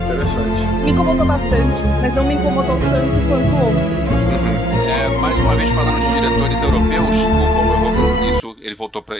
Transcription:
0.00 1.53 F1 medium
0.00 0.20 F3 medium
0.00 1.47 F3 medium
0.00 1.47 F4 soft
0.00 1.47 F4 medium
0.00 1.52 A4 medium
0.00 1.51 C5 medium
0.00 0.19 F5 medium
0.00 0.22 F5 medium
0.21 0.29 F2 medium
0.21 0.41 F2 medium
0.21 0.52 A3 medium
0.21 0.86 A3 medium
0.21 0.85 A5 medium
0.21 0.87 A5 medium
0.21 taiko medium
0.54 0.74 F2 medium
0.86 0.94 F2 medium
0.86 1.06 F3 medium
0.86 0.96 A3 medium
0.86 1.35 C4 medium
0.86 1.34 C4 medium
0.86 1.35 C6 medium
1.19 1.27 F2 soft
1.19 1.39 F2 medium
1.19 1.28 A3 soft
1.33 1.50 A#3 medium
1.33 1.52 A#3 medium
1.33 1.51 A#5 medium
1.33 1.52 A#5 medium
1.49 4.11 C#2 medium
1.49 1.71 C#2 medium
1.49 1.60 C#2 medium
1.49 1.96 G#3 medium
1.49 4.09 G#3 medium
1.49 2.15 G#3 medium
1.49 6.67 C#4 medium
1.49 1.82 C#4 medium
1.49 4.09 E4 medium
1.49 4.06 G#4 medium
1.49 4.09 C#5 medium
1.49 2.15 G#5 medium
1.49 2.16 G#5 medium
1.49 taiko medium
1.84 1.92 C#2 soft
1.84 2.03 C#2 medium
1.84 1.92 C#4 soft
2.13 2.24 C#2 soft
2.13 2.36 C#2 medium
2.13 2.62 F#3 medium
2.13 2.64 F#3 medium
2.13 2.24 C#4 medium
2.13 2.63 F#5 medium
2.13 2.65 F#5 medium
2.49 2.68 C#2 medium
2.64 2.80 E3 medium
2.64 2.80 E5 medium
2.80 3.00 C#2 medium
2.80 2.89 C#2 medium
2.80 4.07 E3 medium
2.80 4.08 E3 medium
2.80 3.10 C#4 medium
2.80 4.07 E5 medium
2.80 taiko medium
3.13 3.32 C#2 medium
3.13 taiko low-mid medium
3.45 3.53 C#2 medium
3.45 3.64 C#3 medium
3.45 3.53 C#4 medium
3.45 taiko low-mid medium
3.77 3.97 C#2 medium
3.77 3.85 C#2 soft
3.77 3.85 C#4 medium
3.77 taiko low medium
4.09 4.17 A#1 medium
4.09 6.68 A#1 medium
4.09 4.29 A#2 medium
4.09 8.40 F3 medium
4.09 4.73 F3 medium
4.09 4.74 F3 medium
4.09 4.39 C#4 medium
4.09 8.40 F4 medium
4.09 6.63 A#4 medium
4.09 4.72 F5 medium
4.09 8.40 F5 medium
4.09 4.73 F5 medium
4.09 taiko medium
4.41 4.49 A#1 medium
4.41 4.61 A#2 medium
4.41 4.50 C#4 soft
4.73 4.81 A#1 soft
4.73 4.93 A#2 medium
4.73 4.95 A#3 medium
4.73 4.82 C#4 medium
4.73 4.95 A#5 medium
4.95 5.17 C#4 medium
4.95 5.17 C#6 medium
5.07 5.26 A#2 medium
5.16 5.38 C4 medium
5.16 5.39 C4 medium
5.16 5.38 C6 medium
5.38 5.46 A#1 medium
5.38 5.58 A#2 loud
5.38 6.65 A#3 medium
5.38 6.68 A#3 medium
5.38 5.69 C#4 medium
5.38 6.67 A#5 medium
5.38 6.68 A#5 loud
5.38 taiko medium
5.71 5.90 A#2 medium
6.02 6.10 A#1 medium
6.02 6.22 A#3 medium
6.02 6.13 C#4 medium
6.35 6.43 A#1 medium
6.35 6.55 A#2 medium
6.35 6.45 C#4 medium
6.66 8.40 D1 medium
6.66 6.75 D2 medium
6.66 6.87 D2 medium
6.66 8.40 A3 medium
6.66 7.94 A3 loud
6.66 7.94 A3 medium
6.66 6.98 A3 medium
6.66 8.40 F4 medium
6.66 7.93 A5 loud
6.66 7.95 A5 medium
6.66 taiko medium
6.99 7.07 D2 medium
6.99 7.19 D2 medium
6.99 7.10 A3 medium
7.31 7.39 D2 medium
7.31 7.51 D2 medium
7.31 7.41 A3 medium
7.64 7.83 D2 medium
7.95 8.15 D2 loud
7.95 8.04 D2 medium
7.95 8.27 A3 medium
7.95 8.40 B3 medium
7.95 8.40 B5 medium
7.95 taiko medium
8.29 8.40 D2 medium

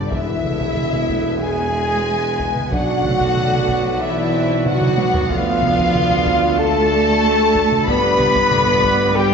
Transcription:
0.00 0.14 G1 medium
0.00 0.11 D3 medium
0.00 0.11 G3 medium
0.00 2.72 B3 medium
0.00 0.10 D4 medium
0.00 0.11 G4 medium
0.00 2.71 B4 medium
0.00 0.10 D5 medium
0.00 0.14 D5 medium
0.10 2.55 E1 medium
0.10 2.71 E2 medium
0.10 1.42 E3 medium
0.10 0.45 G#3 medium
0.10 1.41 E4 loud
0.10 2.72 G#4 medium
0.10 1.40 E5 loud
0.10 2.72 E5 medium
0.10 1.15 E5 medium
0.10 1.43 E5 medium
0.10 taiko medium
0.44 0.77 A3 medium
0.44 taiko mid medium
0.60 taiko medium
0.77 1.10 G#3 medium
0.77 taiko mid medium
0.93 taiko mid medium
1.09 1.42 A3 medium
1.09 taiko medium
1.39 2.73 G#3 medium
1.39 1.74 B3 medium
1.39 2.54 G#4 loud
1.39 2.72 G#5 medium
1.39 2.68 G#5 loud
1.44 2.73 G#5 medium
1.74 2.06 G#3 medium
2.07 2.72 B3 medium
2.40 taiko medium
2.56 taiko mid medium
2.71 5.27 B1 medium
2.71 3.99 F#3 medium
2.71 3.04 D4 medium
2.71 5.27 D4 medium
2.71 3.98 F#4 loud
2.71 5.31 F#4 medium
2.71 5.27 B4 medium
2.71 5.29 D5 medium
2.71 4.02 F#5 loud
2.71 4.04 F#5 medium
2.71 4.00 F#5 loud
2.71 taiko loud
3.04 4.01 A3 medium
3.04 taiko mid medium
3.21 taiko medium
3.37 taiko mid medium
3.53 taiko mid medium
3.68 taiko medium
4.00 4.66 E3 loud
4.00 4.33 B3 medium
4.00 4.66 E4 loud
4.00 4.66 E5 medium
4.00 4.70 E5 medium
4.00 4.66 E5 medium
4.32 4.65 C4 medium
4.65 5.31 F#3 loud
4.65 6.55 B3 loud
4.65 5.31 F#4 loud
4.65 5.30 F#5 loud
4.65 5.30 F#5 medium
4.65 5.31 F#5 loud
4.65 taiko mid medium
4.82 taiko mid loud
4.98 taiko high loud
5.14 taiko low loud
5.30 7.84 D2 medium
5.30 7.90 D2 medium
5.30 6.57 F3 loud
5.30 7.89 A3 medium
5.30 6.57 F4 loud
5.30 7.88 A4 medium
5.30 7.87 D5 medium
5.30 6.57 F5 loud
5.30 6.60 F5 loud
5.30 6.62 F5 loud
5.30 taiko loud
5.62 taiko mid medium
5.79 taiko medium
5.95 taiko mid medium
6.11 taiko mid medium
6.26 taiko loud
6.58 7.88 A3 loud
6.58 7.86 A3 loud
6.58 7.88 A4 loud
6.58 7.88 A5 loud
6.58 7.86 A5 loud
6.58 7.61 A5 loud
7.55 taiko medium
7.72 taiko mid medium
7.86 9.33 G1 loud
7.86 9.33 G2 medium
7.86 8.51 G3 medium
7.86 9.15 B3 loud
7.86 9.33 B3 medium
7.86 9.33 G4 loud
7.86 9.33 B4 loud
7.86 9.15 B4 loud
7.86 9.33 D5 loud
7.86 9.13 B5 loud
7.86 9.14 B5 loud
7.86 taiko loud
8.20 taiko mid medium
8.36 taiko medium
8.51 8.84 A3 medium
8.51 taiko mid medium
8.67 taiko mid medium
8.84 9.33 G3 loud
8.84 taiko loud
9.15 9.33 G3 loud
9.15 9.33 G4 loud
9.15 9.33 G5 medium
9.15 9.33 G5 loud

